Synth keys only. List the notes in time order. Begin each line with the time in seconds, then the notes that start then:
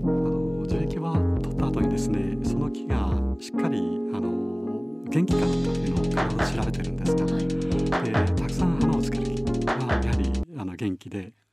Already playing: F3 C4 D#4 G#4 A#4
0.03 F3 C4 D#4
0.07 A#4
0.69 F3 C4 D#4
0.73 G#4
1.13 F3 C4 D#4
1.17 G#4
1.56 F3 C4 D#4
1.60 G#4
1.79 A#3 C#4
1.83 G#4
2.12 A#3 C#4
2.16 G4
2.44 A#3 C#4
2.48 F4
3.54 A#3 C#4
3.58 G#4
4.19 A#3 C#4
4.23 F4
4.63 A#3 C#4
4.67 G#4
5.07 A#3 C#4
5.11 F4
5.29 F3 C4 D#4
5.33 G#4
5.62 F3 C4 D#4
5.66 A#4
5.94 F3 C4 D#4
5.98 G#4
7.04 F3 C4 D#4
7.08 A#4
7.70 F3 C4 D#4
7.74 G#4
8.13 F3 C4 D#4
8.18 G#4
8.57 F3 C4 D#4
8.61 G#4
8.79 A#3 C#4
8.83 G#4
9.12 A#3 C#4
9.16 G4
9.45 A#3 C#4
9.49 F4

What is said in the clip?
あの樹液は取った後にですねその木がしっかりあの元気かどうかというのを必ず調べてるんですが、はい。でたくさん花をつける木はやはりあの元気で